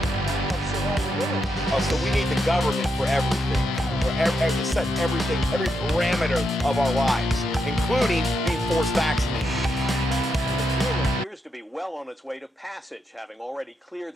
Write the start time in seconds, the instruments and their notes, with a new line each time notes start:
Already playing: ambient pad G4 D5 G5 B5, clean electric guitar D5
0.01 fingered electric bass G1, distorted electric guitar G2 D3 G3, overdriven electric guitar G2 D3 F3 G3, kick, closed hi-hat
0.05 overdriven electric guitar B3 G4
0.26 distorted electric guitar D3 G3, overdriven electric guitar F3 G3 B3 G4, closed hi-hat
0.50 fingered electric bass G1, overdriven electric guitar G2 D3 F3 G3 B3 G4, distorted electric guitar G2 D3 G3, kick, snare, closed hi-hat
0.72 overdriven electric guitar F3 G3 B3 G4, closed hi-hat
0.96 distorted electric guitar G2 D3 G3, fingered electric bass G2, kick, closed hi-hat
1.19 distorted electric guitar D3 G3, overdriven electric guitar F3 G3 B3 G4, closed hi-hat
1.43 fingered electric bass G1, distorted electric guitar G2 D3 G3, overdriven electric guitar F3 G3 B3 G4, kick, snare
1.55 snare
1.66 fingered electric bass G1, distorted electric guitar D3 G3, snare
1.78 snare
1.90 fingered electric bass C2, distorted electric guitar C3 G3 C4, ambient pad G4 C5 E5 B5, clean electric guitar C5, kick, crash
2.13 kick, closed hi-hat
2.25 closed hi-hat
2.37 distorted electric guitar C3 G3 C4, snare, closed hi-hat
2.60 distorted electric guitar G3 C4, closed hi-hat
2.72 closed hi-hat
2.84 fingered electric bass C2, distorted electric guitar C3 G3 C4, clean electric guitar G5, kick, closed hi-hat
2.96 closed hi-hat
3.07 closed hi-hat
3.19 closed hi-hat
3.31 distorted electric guitar C3 G3 C4, snare, closed hi-hat
3.55 kick, snare, closed hi-hat
3.78 fingered electric bass C2, distorted electric guitar C3 G3 C4, clean electric guitar E5, ambient pad C6, kick, closed hi-hat
4.02 kick, closed hi-hat
4.25 distorted electric guitar C3 G3 C4, clean electric guitar C5, snare, closed hi-hat
4.38 closed hi-hat
4.49 distorted electric guitar G3 C4, closed hi-hat
4.72 fingered electric bass C2, distorted electric guitar C3 G3 C4, kick, closed hi-hat
4.84 closed hi-hat
4.96 closed hi-hat
5.08 closed hi-hat
5.18 distorted electric guitar C3 G3 C4, snare, closed hi-hat
5.43 kick, closed hi-hat
5.65 fingered electric bass A#1, distorted electric guitar A#2 F3 A#3, ambient pad F4 A#4 D5 A5, clean electric guitar D5, kick, closed hi-hat
5.89 kick, closed hi-hat
6.01 closed hi-hat
6.12 distorted electric guitar A#2 F3 A#3, snare, closed hi-hat
6.36 distorted electric guitar A#3, clean electric guitar E5, closed hi-hat
6.40 distorted electric guitar F3
6.49 closed hi-hat
6.60 fingered electric bass A#1, distorted electric guitar A#2 F3 A#3, clean electric guitar F5, kick, closed hi-hat
6.73 closed hi-hat
6.85 closed hi-hat
6.96 closed hi-hat
7.07 distorted electric guitar A#2 F3 A#3, snare, closed hi-hat
7.31 kick, snare, closed hi-hat
7.53 fingered electric bass A#1, distorted electric guitar A#2 F3 A#3, clean electric guitar G5, kick, closed hi-hat
7.78 kick, closed hi-hat
8.00 distorted electric guitar A#2 F3 A#3, clean electric guitar F5, snare, closed hi-hat
8.13 closed hi-hat
8.24 distorted electric guitar A#3, closed hi-hat
8.28 distorted electric guitar F3
8.37 clean electric guitar E5
8.47 fingered electric bass A#1, distorted electric guitar A#2 F3 A#3, clean electric guitar A5, kick, closed hi-hat
8.59 closed hi-hat
8.71 closed hi-hat
8.82 closed hi-hat
8.94 fingered electric bass A#1, distorted electric guitar A#2 F3, snare, closed hi-hat
8.99 distorted electric guitar A#3
9.18 fingered electric bass C2, kick, closed hi-hat
9.41 fingered electric bass C2, distorted electric guitar C3 G3 C4, overdriven electric guitar C3 E3 G3 C4 E4, ambient pad E4 B4 C5 G5, kick, crash
9.64 overdriven electric guitar G3 C4 E4, clean electric guitar G5, kick, closed hi-hat
9.76 closed hi-hat
9.88 distorted electric guitar C3 G3 C4, overdriven electric guitar E3 G3 C4 E4, snare, closed hi-hat
10.11 distorted electric guitar G3 C4, overdriven electric guitar G3 C4 E4, clean electric guitar F5, closed hi-hat
10.23 closed hi-hat
10.34 fingered electric bass C2, distorted electric guitar C3 G3 C4, overdriven electric guitar C3 E3 G3 C4 E4, clean electric guitar E5, kick, closed hi-hat
10.47 closed hi-hat
10.58 overdriven electric guitar G3 C4 E4, closed hi-hat
10.69 closed hi-hat
10.80 distorted electric guitar C3 G3 C4, overdriven electric guitar E3 G3 C4, snare, closed hi-hat
10.85 overdriven electric guitar E4
11.04 overdriven electric guitar G3 C4 E4, kick, snare, closed hi-hat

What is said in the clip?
uh, of survivability. Oh, so we need the government for everything now. We're ev- to set everything, every parameter of our lives, including being force vaccinated. Well, the bill appears to be well on its way to passage, having already cleared